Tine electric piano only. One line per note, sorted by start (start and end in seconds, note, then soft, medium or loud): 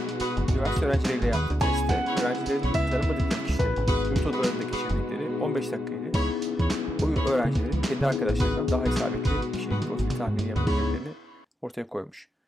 0.00 1.57 B3 medium
0.00 1.57 D#4 medium
0.00 1.58 F#4 medium
0.00 1.58 G#4 medium
1.61 3.83 B3 medium
1.61 3.84 C#4 medium
1.61 3.84 E4 medium
1.61 3.85 G#4 medium
3.87 5.26 B3 medium
3.87 5.26 D#4 medium
3.87 5.27 F#4 medium
3.87 5.27 G#4 medium
5.29 6.12 B3 medium
5.29 6.12 D#4 medium
5.29 6.14 F#4 medium
5.29 6.14 G#4 medium
6.13 8.08 B3 medium
6.13 8.08 D#4 medium
6.13 8.08 E4 medium
6.13 8.09 G#4 medium
8.11 8.38 B3 medium
8.11 8.38 D#4 medium
8.11 8.40 E4 medium
8.11 8.40 G#4 medium
8.39 10.62 B3 medium
8.39 10.63 D#4 medium
8.39 10.63 F#4 medium
8.39 10.63 G#4 medium
10.67 10.93 B3 medium
10.67 10.93 D#4 medium
10.67 10.93 E4 medium
10.67 10.93 G#4 medium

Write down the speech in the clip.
üniversite öğrencileriyle yaptığı testte öğrencilerin tanımadıkları kişilerin yurt odalarında geçirdikleri 15 dakika ile o öğrencilerin kendi arkadaşlarından daha isabetli kişilik profili tahmini yapabileceklerini ortaya koymuş.